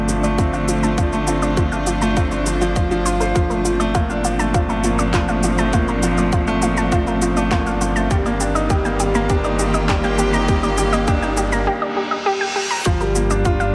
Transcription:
Already playing: detuned saw bass G1, string quartet D3 A3 D4, grand piano F3 A3 C4 D4, riser
0.09 grand piano F3, synth arpeggio sound F4, shaker
0.23 grand piano A3, string quartet F4, synth arpeggio sound D5, shaker
0.38 grand piano C4, synth arpeggio sound F4, kick, shaker
0.53 grand piano D4, synth arpeggio sound F5, shaker
0.68 grand piano F3, synth arpeggio sound F4, shaker
0.83 grand piano A3, synth arpeggio sound A5, shaker
0.98 grand piano F3, synth arpeggio sound F4, kick, shaker
1.13 grand piano A3, synth arpeggio sound C5, shaker
1.27 grand piano C4, synth arpeggio sound F4, shaker
1.42 grand piano D4, synth arpeggio sound D5, shaker
1.57 grand piano F3, synth arpeggio sound F4, kick, shaker
1.72 grand piano A3, synth arpeggio sound F5, shaker
1.87 grand piano F3, synth arpeggio sound F4, shaker
2.02 grand piano A3, synth arpeggio sound A5, shaker
2.17 grand piano C4, synth arpeggio sound F4, kick, shaker
2.31 grand piano D4, synth arpeggio sound C5, shaker
2.46 grand piano F3, synth arpeggio sound F4, shaker
2.61 grand piano F3, synth arpeggio sound F4, shaker
2.76 grand piano F3, synth arpeggio sound F4, kick, shaker
2.91 grand piano F3, synth arpeggio sound F4, shaker
3.06 grand piano F4, synth arpeggio sound C5, shaker
3.20 synth arpeggio sound A4, grand piano C5, shaker
3.35 detuned saw bass G1, string quartet A#2, grand piano F3, synth arpeggio sound F4, kick, shaker
3.50 grand piano A3, synth arpeggio sound A#4, shaker
3.61 string quartet F3, synth arpeggio sound F4
3.65 grand piano F3, string quartet C4, shaker
3.80 grand piano A3, synth arpeggio sound D5, shaker
3.95 grand piano A#3, synth arpeggio sound F4, kick, shaker
4.10 grand piano D4, synth arpeggio sound F5, shaker
4.25 grand piano F3, synth arpeggio sound F4, shaker
4.39 grand piano A3, synth arpeggio sound A5, shaker
4.54 grand piano F3, synth arpeggio sound F4, kick, shaker
4.69 grand piano A3, synth arpeggio sound A#4, shaker
4.84 grand piano A#3, synth arpeggio sound F4, shaker
4.99 grand piano D4, synth arpeggio sound D5, shaker
5.14 grand piano F3, synth arpeggio sound F4, kick, clap, shaker
5.28 grand piano A3, synth arpeggio sound F5, shaker
5.43 grand piano F3, synth arpeggio sound F4, shaker
5.58 grand piano A3, synth arpeggio sound A5, shaker
5.73 grand piano A#3, synth arpeggio sound F4, kick, shaker
5.88 grand piano D4, synth arpeggio sound A#4, shaker
6.03 grand piano F3, synth arpeggio sound F4, shaker
6.18 grand piano A3, synth arpeggio sound D5, shaker
6.32 grand piano F3, synth arpeggio sound F4, kick, shaker
6.47 grand piano A3, synth arpeggio sound F5, shaker
6.62 grand piano A#3, synth arpeggio sound F4, shaker
6.77 grand piano D4, synth arpeggio sound A5, shaker
6.92 grand piano F3, synth arpeggio sound F4, kick, shaker
7.07 grand piano A3, synth arpeggio sound A#4, shaker
7.22 grand piano F3, synth arpeggio sound F4, shaker
7.37 grand piano A3, synth arpeggio sound D5, shaker
7.51 grand piano A#3, synth arpeggio sound F4, kick, clap, shaker
7.66 grand piano D4, synth arpeggio sound F5, shaker
7.81 grand piano F3, synth arpeggio sound F4, shaker
7.96 grand piano A3, synth arpeggio sound A5, shaker
8.11 detuned saw bass G1, string quartet D#3, grand piano G3, synth arpeggio sound G4, kick, shaker
8.26 grand piano A#3, string quartet A#3, synth arpeggio sound D5, shaker
8.40 grand piano D4, synth arpeggio sound G4, shaker
8.55 grand piano D#4, synth arpeggio sound D#5, shaker
8.70 grand piano G3, synth arpeggio sound G4, kick, shaker
8.85 grand piano A#3, string quartet F4, synth arpeggio sound G5, shaker
9.00 grand piano G3, synth arpeggio sound G4, shaker
9.15 grand piano A#3, synth arpeggio sound A#5, shaker
9.30 grand piano D4, synth arpeggio sound G4, kick, shaker
9.44 grand piano D#4, synth arpeggio sound D5, shaker
9.59 grand piano G3, synth arpeggio sound G4, shaker
9.63 string quartet G4
9.74 grand piano A#3, synth arpeggio sound D#5, shaker
9.89 grand piano G3, synth arpeggio sound G4, kick, clap, shaker
10.04 grand piano A#3, synth arpeggio sound G5, shaker
10.19 grand piano D4, synth arpeggio sound G4, shaker
10.33 grand piano D#4, synth arpeggio sound A#5, shaker
10.48 grand piano G3, synth arpeggio sound G4, kick, shaker
10.63 grand piano A#3, synth arpeggio sound D5, shaker
10.78 grand piano G3, synth arpeggio sound G4, shaker
10.93 grand piano A#3, synth arpeggio sound D#5, shaker
11.08 grand piano D4, synth arpeggio sound G4, kick, shaker
11.22 grand piano D#4, synth arpeggio sound G5, shaker
11.37 grand piano G3, synth arpeggio sound G4, shaker
11.52 grand piano A#3, synth arpeggio sound A#5, shaker
11.67 synth arpeggio sound G4, reverse cymbal
11.82 synth arpeggio sound D5
11.97 synth arpeggio sound G4
12.11 synth arpeggio sound D#5
12.26 synth arpeggio sound G4
12.41 synth arpeggio sound G5
12.56 synth arpeggio sound G4
12.71 synth arpeggio sound A#5
12.86 detuned saw bass G1, grand piano F3, string quartet G3, synth arpeggio sound F4, kick, shaker
13.00 grand piano G3, synth arpeggio sound A#4, shaker
13.15 grand piano A#3, synth arpeggio sound F4, shaker
13.30 grand piano D4, synth arpeggio sound D5, shaker
13.45 string quartet D4, synth arpeggio sound F4, grand piano F4, kick, shaker
13.60 grand piano D4, synth arpeggio sound F5, shaker

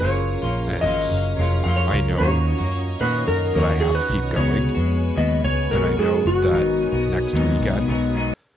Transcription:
0.00 picked electric bass F#1, clean electric guitar F#3 A#3 C#4, tine electric piano C#4 F4 G#4, electric slide guitar C#5, string machine C#5 F5 A#5 C#6
0.05 clean electric guitar F4, tine electric piano A#4
0.42 picked electric bass A#1, clean electric guitar C#4 F4
0.46 clean electric guitar A#3
0.81 picked electric bass G#1, clean electric guitar F#3 A#3, electric slide guitar D#5
0.85 clean electric guitar C#4 F4
1.11 picked electric bass F#1
1.37 picked electric bass F1, clean electric guitar F#3 A#3 C#4, tine electric piano C#4 F4 G#4 A#4
1.41 clean electric guitar F4
1.64 picked electric bass F2, clean electric guitar F#3 A#3 C#4, electric slide guitar F5
1.68 clean electric guitar F4
1.76 electric slide guitar C#5
1.93 picked electric bass C#2
2.17 picked electric bass D#2, clean electric guitar D#3 A#3 C#4, tine electric piano C#4 F4 F#4, electric slide guitar C#5, string machine D#5
2.22 clean electric guitar F#4, tine electric piano A#5
2.59 picked electric bass F#2, clean electric guitar C#4 F#4
2.63 clean electric guitar A#3
3.00 picked electric bass A#2, clean electric guitar D#3 A#3 C#4 F#4, electric slide guitar B4
3.28 picked electric bass F#2, electric slide guitar A#4
3.54 picked electric bass D#2, clean electric guitar D#3 A#3 C#4
3.58 clean electric guitar F#4
3.80 clean electric guitar D#3 C#4, electric slide guitar G#4
3.84 clean electric guitar F#4
3.95 electric slide guitar B4
4.10 picked electric bass B1
4.34 picked electric bass C#2, clean electric guitar C#3 G#3 B3, tine electric piano B3 D#4 F#4, string machine B4 G#5, electric slide guitar C#5
4.39 clean electric guitar F#4, tine electric piano G#4
4.75 picked electric bass F2, clean electric guitar B3 F#4
4.79 clean electric guitar G#3
5.15 picked electric bass D#2, clean electric guitar C#3 G#3 B3 F#4, electric slide guitar D#5
5.44 picked electric bass C#2, electric slide guitar C#5
5.70 picked electric bass B1, clean electric guitar C#3 G#3 B3, electric slide guitar A#4
5.74 clean electric guitar F#4
5.97 picked electric bass G#2, clean electric guitar C#3 G#3 B3 F#4, electric slide guitar G#4
6.26 picked electric bass F#1, electric slide guitar F#4
6.50 picked electric bass G#1, clean electric guitar G#2 F#3 B3, tine electric piano B3 D#4 F#4, string machine B3 G#5 D#6
6.55 clean electric guitar D#4, tine electric piano A#4
6.92 picked electric bass B1, clean electric guitar B3 D#4
6.96 clean electric guitar F#3
7.33 picked electric bass D#2, clean electric guitar G#2 F#3 B3 D#4
7.60 picked electric bass B1
7.86 picked electric bass B1, clean electric guitar G#2 F#3 B3 D#4
8.13 clean electric guitar G#2 F#3 B3 D#4

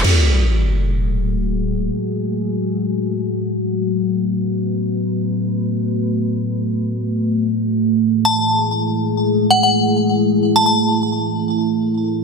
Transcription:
0.04 ambient pad A3 F#4 G#4, crash, sub drop
3.74 ambient pad B4
7.43 ambient pad E4 G#4
8.25 synth bell A5
9.50 synth bell F#5
9.63 synth bell F#5
10.56 synth bell A5
10.66 synth bell A5
11.12 ambient pad A4

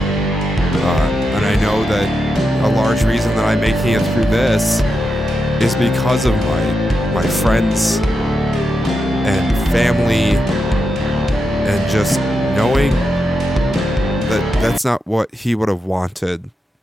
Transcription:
Already playing: fingered electric bass G1, distorted electric guitar G2
0.41 crash
0.57 fingered electric bass F1, distorted electric guitar F2, kick
0.73 lead electric guitar C5, snare, crash
0.98 fingered electric bass C2, distorted electric guitar C3, kick
1.22 crash
1.38 fingered electric bass D1, distorted electric guitar D2, lead electric guitar A4
1.54 fingered electric bass D1, distorted electric guitar D2, lead electric guitar F5, kick, crash
2.03 ride
2.35 fingered electric bass C2, distorted electric guitar C3, lead electric guitar D5, snare, ride
2.84 ride
3.01 fingered electric bass A1, distorted electric guitar A2, kick
3.17 lead electric guitar D5, ride
3.66 fingered electric bass G1, distorted electric guitar G2, kick, ride
3.99 lead electric guitar D5, snare, ride
4.22 fingered electric bass A1, distorted electric guitar A2, kick
4.47 ride
4.79 fingered electric bass D1, distorted electric guitar D2, lead electric guitar C5, kick, ride
5.28 ride
5.60 fingered electric bass C2, distorted electric guitar C3, snare, ride
6.09 ride
6.25 fingered electric bass A1, distorted electric guitar A2, kick
6.41 ride
6.89 fingered electric bass G1, distorted electric guitar G2, kick, ride
7.22 lead electric guitar C5, snare, ride
7.46 fingered electric bass A1, distorted electric guitar A2, kick
7.71 ride
7.90 lead electric guitar A4
8.03 fingered electric bass D1, distorted electric guitar D2, kick, ride
8.53 ride
8.59 lead electric guitar G4
8.83 fingered electric bass C2, distorted electric guitar C3, lead electric guitar F5, snare, ride
9.34 ride
9.48 fingered electric bass A1, distorted electric guitar A2, kick
9.65 fingered electric bass F1, distorted electric guitar F2, kick, ride
9.71 lead electric guitar D5
10.15 ride
10.31 fingered electric bass C2, distorted electric guitar C3, kick
10.47 fingered electric bass D1, distorted electric guitar D2, snare, ride
10.52 lead electric guitar C5
10.72 fingered electric bass G1, distorted electric guitar G2, kick
10.96 fingered electric bass D1, distorted electric guitar D2, ride
11.28 fingered electric bass D1, distorted electric guitar D2, kick, ride
11.33 lead electric guitar D5
11.77 ride
12.09 fingered electric bass C2, distorted electric guitar C3, snare, ride
12.58 ride
12.63 lead electric guitar C5
12.75 fingered electric bass A1, distorted electric guitar A2, kick
12.91 fingered electric bass F1, distorted electric guitar F2, lead electric guitar D5, kick, ride
13.40 ride
13.55 fingered electric bass C2, distorted electric guitar C3, kick
13.71 fingered electric bass D1, distorted electric guitar D2, ride
13.76 lead electric guitar C5, snare
13.97 fingered electric bass G1, distorted electric guitar G2, kick
14.21 fingered electric bass D1, distorted electric guitar D2, ride
14.41 lead electric guitar A4
14.53 fingered electric bass D1, distorted electric guitar D2, lead electric guitar F5, kick, ride

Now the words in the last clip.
Um, and I know that a large reason that I'm making it through this is because of my my friends and family and just knowing that that's not what he would have wanted